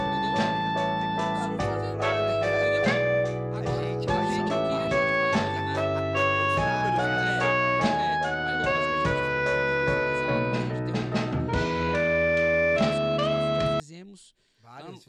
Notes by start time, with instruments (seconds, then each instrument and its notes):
Already playing: picked electric bass C#2, tonewheel organ G3 C#4 E4 A4, grand piano G4 B4 C#5, harmonica A5
0.34 picked electric bass A1, grand piano G4 B4 C#5, closed hi-hat
0.38 snare
0.75 grand piano G4 B4 C#5 E5, closed hi-hat
1.18 grand piano G4 B4 E5 B5, closed hi-hat
1.59 picked electric bass G#1, tonewheel organ D4 E4 G#4 B4, grand piano F#4 G#4 D5, kick, closed hi-hat
2.00 grand piano F#4 G#4 D5, harmonica A4 C#5 E5, closed hi-hat
2.42 grand piano F#4 G#4 D5, harmonica D5, closed hi-hat
2.82 picked electric bass B1, grand piano F#4 G#4 D5, harmonica D5, snare, closed hi-hat
3.24 grand piano F#4 G#4 D5, closed hi-hat
3.65 grand piano F#4 G#4 D5, kick, closed hi-hat
4.06 picked electric bass A1, tonewheel organ G#3 D4 F4 G4, grand piano G4 B4 C#5, harmonica A5, kick, closed hi-hat
4.47 tonewheel organ C#4 E4 G4 A4, grand piano G4 B4 C#5, closed hi-hat
4.51 harmonica E5
4.91 grand piano G4 B4 C#5, harmonica C#5, kick, closed hi-hat
5.32 picked electric bass G1, grand piano G4 B4 C#5, harmonica A5, snare, closed hi-hat
5.74 grand piano G4 B4 C#5, harmonica E5, closed hi-hat
6.15 grand piano G4 B4 C#5, harmonica C#5, closed hi-hat
6.53 tonewheel organ B3 D#4 F#4 A4
6.57 picked electric bass B1, grand piano D#4 A4 C#5, harmonica G#5, kick, closed hi-hat
6.98 grand piano D#4 A4 C#5, harmonica F#5, closed hi-hat
7.38 grand piano D#4 A4 C#5, harmonica G#4 A#4 C#5, closed hi-hat
7.79 picked electric bass D#2, grand piano D#4 A4 C#5, harmonica G#5, closed hi-hat
7.84 snare
8.21 grand piano D#4 A4 C#5, harmonica F#5, closed hi-hat
8.62 grand piano D#4 A4 C#5, harmonica C#5, kick, closed hi-hat
9.05 picked electric bass C#2, grand piano D#4 A4 C#5, harmonica B4, kick, closed hi-hat
9.45 grand piano D#4 A4 C#5, closed hi-hat
9.87 grand piano D#4 A4 C#5, kick, closed hi-hat
10.28 picked electric bass B1, grand piano D#4 A4 C#5, high tom
10.52 snare
10.69 grand piano D#4 A4 D#5
10.94 snare
11.12 grand piano D#4 A4 D#5, snare
11.33 floor tom
11.48 tonewheel organ B3 D4 E4 G#4, harmonica A#4
11.53 picked electric bass E2, harmonica B4, kick, crash
11.95 harmonica D5, ride
12.37 ride
12.77 picked electric bass D2, harmonica E5, snare, ride
13.18 harmonica E5, ride
13.60 kick, ride